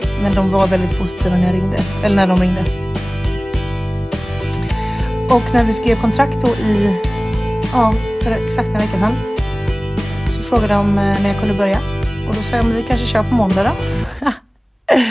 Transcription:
<<
  \new Staff \with { instrumentName = "Twelve-string acoustic guitar" } { \time 4/4 \key e \phrygian \tempo 4 = 102 <g e' g' b'>8 <e' g' b'>8 <g e' g' b'>8 <e' g' b'>8 <g e' g' b'>4 <g e' g' b'>8 <e' g' b'>8 | <g e' g' b'>8 <e' g' b'>8 <g e' g' b'>8 <e' g' b'>8 <g e' g' b'>4 <g e' g' b'>8 <e' g' b'>8 | <a, e a c' a' b'>8 <a c' a' b'>8 <a, e a c' a' b'>8 <a c' a' b'>8 <a c' a' b'>4 <a, e a c' a' b'>8 <a c' a' b'>8 | <a, e a c' a' b'>8 <a c' a' b'>8 <a, e a c' a' b'>8 <a c' a' b'>8 <a c' a' b'>4 <a, e a c' a' b'>8 <a c' a' b'>8 |
<g e' g' b'>8 <e' g' b'>8 <g e' g' b'>8 <e' g' b'>8 <g e' g' b'>4 <g e' g' b'>8 <e' g' b'>8 | <g e' g' b'>8 <e' g' b'>8 <g e' g' b'>8 <e' g' b'>8 <g e' g' b'>4 <g e' g' b'>8 <e' g' b'>8 | }
  \new Staff \with { instrumentName = "Fingered electric bass" } { \clef bass \time 4/4 \key e \phrygian g,,2 g,,2 | g,,2 g,,4 e,,16 fis,,16 g,,16 a,,16 | a,,2 a,,2 | a,,2 a,,2 |
g,,2 g,,2 | g,,2 g,,4 e,,16 fis,,16 g,,16 a,,16 | }
  \new DrumStaff \with { instrumentName = "Drums" } \drummode { \time 4/4 <hho bd>8 bd8 <hho sn>8 bd8 <hho bd>4 <hho sn>4 | <hho bd>8 bd8 <hho sn>8 bd8 <hho bd>4 <hho sn>4 | <hho bd>8 bd8 <hho sn>8 bd8 <hho bd>4 <hho sn>4 | <hho bd>8 bd8 <hho sn>8 bd8 <hho bd>4 <hho sn>4 |
<hho bd>8 bd8 <hho sn>8 bd8 <hho bd>4 <hho sn>4 | <hho bd>8 bd8 <hho sn>8 bd8 <hho bd>4 <hho sn>4 | }
>>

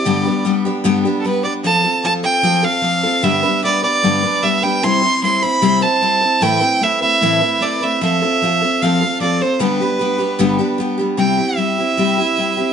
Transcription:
<<
  \new Staff \with { instrumentName = "Fiddle" } { \time 4/4 \key c \major \tempo 4 = 151 d''4 r4. r16. a'32 b'8 d''8 | a''4 a''8 g''4 f''4. | e''4 d''8 d''4. e''8 g''8 | c'''4 c'''8 b''4 a''4. |
g''4 e''8 e''4. d''8 e''8 | e''2 f''4 d''8 c''8 | b'2. r4 | g''4 e''2. | }
  \new Staff \with { instrumentName = "Steel-string acoustic guitar" } { \time 4/4 \key c \major <g, d g b d' g'>8 <g b d' g'>8 <g b d' g'>8 <g b d' g'>8 <g, d g b d' g'>8 <g b d' g'>8 <g b d' g'>8 <g b d' g'>8 | <f c' f' a'>8 <c' f' a'>8 <f c' f' a'>8 <c' f' a'>8 <f c' f' a'>8 <c' f' a'>8 <f c' f' a'>8 <c' f' a'>8 | <g, d g b d' b'>8 <g b d' b'>8 <g b d' b'>8 <g b d' b'>8 <g, d g b d' b'>8 <g b d' b'>8 <g b d' b'>8 <g b d' b'>8 | <c g c' e' c''>8 <c' e' c''>8 <g c' e' c''>8 <c' e' c''>8 <c g c' e' c''>8 <c' e' c''>8 <g c' e' c''>8 <c' e' c''>8 |
<a, e a c' e' b'>8 <a c' e' b'>8 <a c' e' b'>8 <a c' e' b'>8 <a, e a c' e' b'>8 <a c' e' b'>8 <a c' e' b'>8 <a c' e' b'>8 | <f c' f' a'>8 <c' f' a'>8 <f c' f' a'>8 <c' f' a'>8 <f c' f' a'>8 <c' f' a'>8 <f c' f' a'>8 <c' f' a'>8 | <g, d g b d' g'>8 <g b d' g'>8 <g b d' g'>8 <g b d' g'>8 <g, d g b d' g'>8 <g b d' g'>8 <g b d' g'>8 <g b d' g'>8 | <c g c' e' g'>8 <c' e' g'>8 <g c' e' g'>8 <c' e' g'>8 <c g c' e' g'>8 <c' e' g'>8 <g c' e' g'>8 <c' e' g'>8 | }
>>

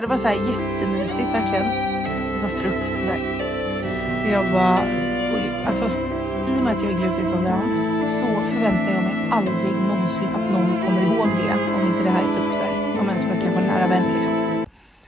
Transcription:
<<
  \new Staff \with { instrumentName = "Violin" } { \time 4/4 \key c \major \tempo 4 = 67 c''4 g''4 e''4. d''8 | e''4 d''4 c''2 | a'4 e''4 c''4. b'8 | c''4 b'4 a'2 | }
  \new Staff \with { instrumentName = "Cello" } { \time 4/4 \key c \major a'8 g'8 e'8 g'8 a'4 g'8 a'8 | g'4 f'4 e'8 g'8 e'4 | e'8 d'8 c'4 e'4 f'8 g'8 | gis'8 e'8 e'8 d'8 c'8 d'8 e'4 | }
  \new Staff \with { instrumentName = "Viola" } { \time 4/4 \key c \major g'8 e'8 d'8 c'2~ c'8 | b8 b4. c'8 e'4. | e'8 d'4. c'4 e'4 | e'8 d'4. c'8 b8 c'4 | }
  \new Staff \with { instrumentName = "Grand piano" } { \clef bass \time 4/4 \key c \major c,16 g,16 e'16 g,16 g16 g,16 c''16 g,16 c,16 g16 e'16 g,16 g16 g,16 c''16 g,16 | b,,16 b,16 f'16 b,16 g16 b,16 d''16 b,16 c,16 g,16 e'16 g,16 g16 g,16 e''16 g,16 | a,16 e16 e'16 e16 a16 e16 e''16 e16 a,16 a16 e'16 e16 a16 e16 e''16 e16 | gis,16 gis16 e'16 gis16 d'16 gis16 e''16 gis16 a,16 e16 g'16 e16 c'16 e16 e''16 e16 | }
>>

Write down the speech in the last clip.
Det var så här jättemysigt verkligen. Massa frukt och så här. Och jag bara, och, alltså i och med att jag är glutenintolerant så förväntar jag mig aldrig någonsin att någon kommer ihåg det. Om inte det här är typ så här, ja men som är kanske en nära vän liksom.